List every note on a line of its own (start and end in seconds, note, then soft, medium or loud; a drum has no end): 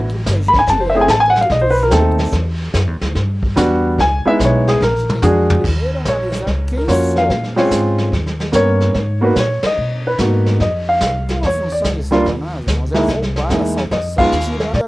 0.00 0.25 A1 medium
0.26 0.66 G1 loud
0.26 kick soft
0.26 snare medium
0.26 hi-hat pedal medium
0.48 0.58 B5 loud
0.53 kick medium
0.53 snare soft
0.59 0.66 G#5 medium
0.67 1.07 F#1 medium
0.67 0.82 A5 medium
0.67 brush sweep medium
0.67 kick soft
0.67 snare soft
0.80 0.94 C5 medium
0.90 0.99 E5 medium
0.95 1.07 A3 medium
0.95 1.07 C4 medium
0.95 1.08 E4 medium
0.95 1.08 G#4 medium
1.01 1.08 G#5 medium
1.08 1.49 A1 medium
1.08 1.23 A5 medium
1.08 kick soft
1.08 snare medium
1.08 hi-hat pedal medium
1.20 1.34 G#5 loud
1.30 1.40 F#5 loud
1.36 snare soft
1.41 1.49 F5 medium
1.50 1.90 B1 medium
1.50 1.64 D#5 medium
1.50 brush sweep soft
1.50 kick soft
1.50 snare soft
1.61 1.76 C5 medium
1.70 1.80 B4 medium
1.83 1.90 A#4 medium
1.91 2.31 D#2 loud
1.91 2.33 A3 medium
1.91 2.33 C4 medium
1.91 2.33 D#4 medium
1.91 2.33 A4 medium
1.91 kick soft
1.91 snare medium
1.91 hi-hat pedal medium
2.19 snare soft
2.32 2.72 E2 medium
2.32 brush sweep medium
2.32 kick soft
2.32 snare medium
2.74 2.87 F#2 medium
2.74 kick soft
2.74 snare medium
2.74 hi-hat pedal medium
2.87 3.01 E2 medium
3.01 3.14 D2 medium
3.01 snare soft
3.15 3.55 G2 medium
3.15 brush sweep medium
3.15 kick soft
3.15 snare soft
3.43 kick medium
3.56 3.97 E2 loud
3.56 3.97 G3 medium
3.56 3.98 B3 medium
3.56 3.98 D4 medium
3.56 3.98 F#4 medium
3.56 kick soft
3.56 snare medium
3.56 hi-hat pedal medium
3.98 4.23 C#2 medium
3.98 4.26 G#5 medium
3.98 brush sweep medium
3.98 kick soft
3.98 snare medium
4.25 4.78 G#3 medium
4.25 4.78 B3 medium
4.25 4.78 D#4 medium
4.25 4.78 E4 medium
4.25 4.40 E5 loud
4.25 muted upright bass stroke soft
4.39 4.79 B1 medium
4.39 kick soft
4.39 snare medium
4.39 hi-hat pedal medium
4.45 4.68 C#5 medium
4.68 4.81 G#4 medium
4.68 snare soft
4.81 5.21 A#1 medium
4.81 5.53 A#4 medium
4.81 snare medium
5.09 mid tom medium
5.22 5.62 F2 loud
5.22 5.64 G#3 medium
5.22 5.64 D4 medium
5.22 5.63 F#4 medium
5.22 5.64 G#4 medium
5.22 floor tom medium
5.22 hi-hat pedal medium
5.50 floor tom loud
5.64 6.04 D#2 medium
5.64 brush sweep soft
5.64 kick medium
5.64 snare soft
5.64 crash medium
6.05 6.45 A#1 medium
6.05 6.71 C#5 medium
6.05 kick soft
6.05 snare medium
6.05 hi-hat pedal medium
6.32 snare soft
6.47 6.86 C#2 medium
6.47 brush sweep soft
6.47 kick soft
6.47 snare soft
6.77 6.89 A#4 medium
6.88 7.28 F2 medium
6.88 7.29 A#3 soft
6.88 7.29 C#4 soft
6.88 7.30 F4 medium
6.88 7.29 F#4 medium
6.88 7.16 C#5 medium
6.88 kick soft
6.88 snare medium
6.88 hi-hat pedal medium
7.16 7.55 F5 medium
7.16 snare soft
7.29 7.69 A#2 medium
7.29 brush sweep soft
7.29 kick soft
7.29 snare soft
7.43 snare soft
7.56 8.09 G#3 medium
7.56 8.09 C4 medium
7.56 8.09 C#4 medium
7.56 8.09 F4 medium
7.56 7.71 C#5 medium
7.56 snare soft
7.71 8.11 G#2 medium
7.71 kick soft
7.71 snare medium
7.71 hi-hat pedal medium
7.98 snare soft
8.12 8.52 D#2 medium
8.12 brush sweep soft
8.12 kick soft
8.12 snare soft
8.26 snare soft
8.40 snare soft
8.52 8.93 G2 loud
8.52 8.94 A#3 medium
8.52 8.94 B3 medium
8.52 8.94 C#4 medium
8.52 8.95 A#4 medium
8.52 9.19 C#5 medium
8.52 kick soft
8.52 snare medium
8.52 hi-hat pedal medium
8.80 snare soft
8.94 9.35 G#2 medium
8.94 brush sweep medium
8.94 kick soft
8.94 snare soft
9.21 9.34 A#3 medium
9.21 9.34 B3 medium
9.21 9.35 D#4 medium
9.21 9.35 F#4 medium
9.21 9.36 B4 medium
9.36 9.61 A#2 medium
9.36 9.64 C#5 medium
9.36 kick soft
9.36 snare medium
9.36 hi-hat pedal soft
9.63 10.03 D#5 medium
9.63 muted upright bass stroke soft
9.63 snare medium
9.63 ride medium
9.77 10.18 B2 medium
9.77 brush sweep soft
10.07 10.15 B4 medium
10.18 10.59 G#2 medium
10.18 10.60 A#3 medium
10.18 10.61 B3 medium
10.18 10.61 D#4 medium
10.18 10.61 F#4 medium
10.18 kick soft
10.18 snare medium
10.18 hi-hat pedal medium
10.46 snare soft
10.60 11.00 F2 medium
10.60 10.87 D#5 medium
10.60 brush sweep soft
10.60 kick soft
10.60 snare soft
10.89 11.40 F5 medium
11.01 11.41 C2 medium
11.01 kick soft
11.01 snare medium
11.01 hi-hat pedal medium
11.29 snare soft
11.43 11.83 E2 medium
11.43 11.71 C#5 medium
11.43 brush sweep soft
11.43 kick soft
11.43 snare soft
11.72 11.85 D5 medium
11.84 12.24 C#2 medium
11.84 kick soft
11.84 snare medium
11.84 hi-hat pedal medium
12.11 12.24 G3 medium
12.11 12.24 A#3 medium
12.11 12.24 D4 medium
12.11 12.24 F4 medium
12.11 snare soft
12.26 12.66 D#2 medium
12.26 brush sweep soft
12.26 kick soft
12.26 snare soft
12.67 13.07 D2 medium
12.67 kick soft
12.67 snare medium
12.67 hi-hat pedal medium
12.94 13.07 G#3 medium
12.94 13.07 A#3 medium
12.94 13.07 D#4 medium
12.94 13.07 E4 medium
12.94 snare soft
13.08 13.48 C2 medium
13.08 brush sweep soft
13.08 kick soft
13.08 snare soft
13.22 snare soft
13.36 snare soft
13.50 13.90 E2 medium
13.50 13.75 G#3 medium
13.50 13.75 A#3 soft
13.50 13.75 D#4 medium
13.50 13.75 E4 medium
13.50 kick soft
13.50 snare medium
13.50 hi-hat pedal medium
13.77 snare soft
13.91 14.31 F2 medium
13.91 14.18 D#5 medium
13.91 brush sweep soft
13.91 kick soft
13.91 snare soft
14.18 14.31 G#3 medium
14.18 14.31 B3 medium
14.18 14.31 D#4 medium
14.18 14.32 F4 medium
14.18 14.70 F5 loud
14.18 kick medium
14.18 ride medium
14.32 14.72 D#2 medium
14.32 hi-hat pedal soft
14.60 snare soft
14.73 14.81 A#2 medium
14.73 14.81 D5 medium
14.73 brush sweep soft
14.73 kick soft
14.73 snare soft